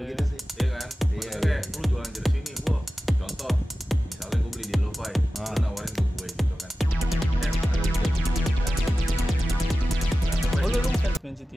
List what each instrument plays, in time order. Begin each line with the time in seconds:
0.19 kick, closed hi-hat
0.39 closed hi-hat
0.50 closed hi-hat
0.60 kick, closed hi-hat
0.81 closed hi-hat
0.91 closed hi-hat
1.01 kick, closed hi-hat
1.22 closed hi-hat
1.32 closed hi-hat
1.43 kick, closed hi-hat
1.63 closed hi-hat
1.74 closed hi-hat
1.84 kick, closed hi-hat
2.05 closed hi-hat
2.15 closed hi-hat
2.25 kick, closed hi-hat
2.46 closed hi-hat
2.56 closed hi-hat
2.67 kick, closed hi-hat
2.88 closed hi-hat
2.98 closed hi-hat
3.08 kick, closed hi-hat
3.29 closed hi-hat
3.39 closed hi-hat
3.50 kick, closed hi-hat
3.70 closed hi-hat
3.81 closed hi-hat
3.91 kick, closed hi-hat
4.12 closed hi-hat
4.22 closed hi-hat
4.32 kick, closed hi-hat
4.53 closed hi-hat
4.63 closed hi-hat
4.74 kick, closed hi-hat
4.94 closed hi-hat
5.05 closed hi-hat
5.15 kick, closed hi-hat
5.36 closed hi-hat
5.46 closed hi-hat
5.56 kick, closed hi-hat
5.77 closed hi-hat
5.88 closed hi-hat
5.98 kick, closed hi-hat
6.19 closed hi-hat
6.29 closed hi-hat
6.39 kick, closed hi-hat
6.60 closed hi-hat
6.70 closed hi-hat
6.81 synth arpeggio sound E3, kick, closed hi-hat
6.91 analog synth bass E1, synth arpeggio sound E3
7.01 analog synth bass E1, synth arpeggio sound B3, closed hi-hat
7.12 analog synth bass E1, synth arpeggio sound E3, closed hi-hat
7.22 synth arpeggio sound E3, kick, closed hi-hat
7.32 analog synth bass F1, synth arpeggio sound B3
7.43 analog synth bass E1, synth arpeggio sound E3, closed hi-hat
7.53 analog synth bass E1, synth arpeggio sound E3, closed hi-hat
7.63 synth arpeggio sound B3, kick, closed hi-hat
7.74 analog synth bass E1, synth arpeggio sound E3
7.84 analog synth bass E1, synth arpeggio sound E3, closed hi-hat
7.94 analog synth bass E1, synth arpeggio sound B3, closed hi-hat
8.05 synth arpeggio sound E3, kick, closed hi-hat
8.15 analog synth bass E1, synth arpeggio sound E3
8.25 analog synth bass E1, synth arpeggio sound B3, closed hi-hat
8.36 analog synth bass E1, synth arpeggio sound E3, closed hi-hat
8.46 synth arpeggio sound E3, kick, closed hi-hat
8.56 analog synth bass E1, synth arpeggio sound B3
8.67 analog synth bass E1, synth arpeggio sound E3, closed hi-hat
8.77 analog synth bass E1, synth arpeggio sound E3, closed hi-hat
8.88 synth arpeggio sound B3, kick, closed hi-hat
8.98 analog synth bass F1, synth arpeggio sound E3
9.08 analog synth bass E1, synth arpeggio sound E3, closed hi-hat
9.19 analog synth bass E1, synth arpeggio sound B3, closed hi-hat
9.29 synth arpeggio sound E3, kick, closed hi-hat
9.39 analog synth bass E1, synth arpeggio sound E3
9.50 analog synth bass E1, synth arpeggio sound B3, closed hi-hat
9.60 analog synth bass E1, synth arpeggio sound E3, closed hi-hat
9.70 synth arpeggio sound E3, kick, closed hi-hat
9.81 analog synth bass E1, synth arpeggio sound B3
9.91 analog synth bass E1, synth arpeggio sound E3, closed hi-hat
10.01 analog synth bass E1, synth arpeggio sound E3, closed hi-hat
10.12 synth arpeggio sound B3, kick, closed hi-hat
10.22 analog synth bass E1, synth arpeggio sound E3
10.32 analog synth bass E1, synth arpeggio sound E3, closed hi-hat
10.43 analog synth bass E1, synth arpeggio sound B3, closed hi-hat
10.53 synth arpeggio sound E3, kick, closed hi-hat
10.63 analog synth bass F1, synth arpeggio sound E3
10.74 analog synth bass E1, synth arpeggio sound B3, closed hi-hat
10.84 analog synth bass E1, synth arpeggio sound E3, closed hi-hat
10.94 synth arpeggio sound E3, kick, closed hi-hat
11.05 analog synth bass E1, synth arpeggio sound B3